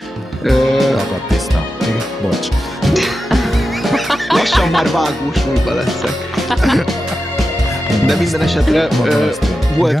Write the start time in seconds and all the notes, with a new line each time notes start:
Already playing: F3 A3 C4 D#4 A4
0.16 mid tom
0.33 floor tom
0.48 A#1 A#2 G#3 C4 C#4 F4 G#4 C5, kick, crash, tambourine
0.79 A#3 C#4 F4 G#4 C5, snare, ride bell, tambourine
0.89 A#3 C#4 F4 G#4 C5
1.00 A#4, clap, ride bell, tambourine
1.30 A#3 C#4 F4 G#4 C5, kick, snare, ride bell, tambourine
1.40 A#3 C#4 F4 G#4 C5
1.49 C#2 C#3 F3 B3 C#4 D#4 G#4 B4 D#5, kick, ride bell, tambourine
1.80 B3 D#4 F4 A#4 C#5 D#5, snare, ride bell, tambourine
2.01 C#5, clap, ride bell, tambourine
2.31 B3 D#4 F4 A#4 B4 D#5, snare, ride bell, tambourine
2.50 F#1 F#2 F#3 A#3 C#4 F4 G#4 A#4, kick, ride bell, tambourine
2.82 A#3 C#4 F4 F#4 G#4 C#5, snare, ride bell, tambourine
2.92 A#3 F4 F#4 G#4 C5
3.03 clap, ride bell, tambourine
3.33 A#3 F4 F#4 G#4 A#4, kick, snare, ride bell, tambourine
3.43 A#3 F4 F#4 G#4 A#4
3.53 A#1 A#2 D3 F4, kick, ride bell, tambourine
3.84 A#3 D4 F4 G#4 D5, snare, ride bell, tambourine
4.04 clap, ride bell, tambourine
4.35 A#3 D4 F4 G#4 D5, snare, ride bell, tambourine
4.54 D#2 D#3 C#4 F#4 A#4 C5, kick, ride bell, tambourine
4.85 C#4 D#4 F#4 A#4 D#5, snare, ride bell, tambourine
4.95 C#4 D#4 F#4 A#4 F5
5.04 A#4, clap, ride bell, tambourine
5.36 C#4 D#4 F#4 A#4 C5 F5, kick, snare, ride bell, tambourine
5.46 C#4 D#4 F#4 A#4 C#5
5.56 F1 F2 F3 D#4 F#4 A4 D#5, kick, ride bell, tambourine
5.87 C4 F4 F#4 A4 C#5 D#5, snare, ride bell, tambourine
6.07 clap, ride bell, tambourine
6.36 C4 F4 F#4 A4 C5, snare, ride bell, tambourine
6.57 F1 F2 C#4 F4 A#4 C#5, kick, ride bell, tambourine
6.87 F4 A#4 C#5 F5, snare, ride bell, tambourine
6.97 F4 A#4 D#5
7.08 clap, ride bell, tambourine
7.38 F4 A#4 C5, kick, snare, clap, ride bell, tambourine
7.47 F4 A#4 D#5
7.58 F1 F2 D#4 A#4 D#5, kick, ride bell, tambourine
7.89 C4 D#4 F4 A#4 D#5, snare, ride bell, tambourine
8.09 snare, clap, tambourine
8.27 mid tom
8.39 C4 D#4 F4 A#4 D#5 F5, tambourine
8.44 floor tom
8.59 A#1 A#2 G#3 C#4 F4 G#4 C#5, kick, crash, tambourine
8.90 A#3 C#4 F4 G#4 C5, snare, ride bell, tambourine
9.01 A#3 C#4 F4 G#4 C5
9.11 clap, ride bell, tambourine
9.41 A#3 C#4 F4 G#4 C#5, kick, snare, ride bell, tambourine
9.51 A#3 C#4 F4 G#4 C5
9.62 G#4 C#5 F5, kick, ride bell, tambourine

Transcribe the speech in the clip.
ö, Tagad disznó. Igen, bocs. lassan már vágó súlyba leszek. Mondom De minden én. esetre Mondom én. volt Igen?